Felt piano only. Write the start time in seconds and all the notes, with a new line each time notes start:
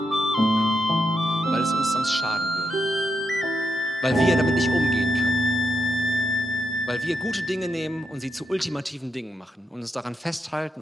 Already playing: G2 B3 D4 G4
0.37 A2
0.89 E3
1.45 C4
2.73 G4
3.43 E4
4.10 A1 E2 C4
4.16 G4 E5 A5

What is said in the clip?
Weil es uns sonst schaden würde. Weil wir damit nicht umgehen können. Weil wir gute Dinge nehmen und sie zu ultimativen Dingen machen und uns daran festhalten,